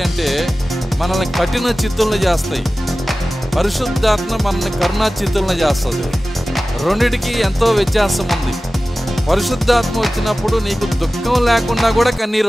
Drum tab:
CC |x---------------|----------------|----------------|----------------|
RD |x---x---x---x---|x---x---x---x---|x---x---x---x---|x---x---x---x---|
HH |xxoxxxoxxxoxxxox|xxoxxxoxxxoxxxox|xxoxxxoxxxoxxxox|xxoxxxoxxxoxxxox|
CP |------------x---|------------x---|------------x---|------------x---|
BD |o---o---o---o---|o---o---o---o---|o---o---o---o---|o---o---o---o---|

CC |----------------|----------------|----------------|
RD |x---x---x---x---|x---x---x---x---|x---x---x---x---|
HH |xxoxxxoxxxoxxxox|xxoxxxoxxxoxxxox|xxoxxxoxxxoxxxox|
CP |------------x---|------------x---|------------x---|
BD |o---o---o---o---|o---o---o---o---|o---o---o---o---|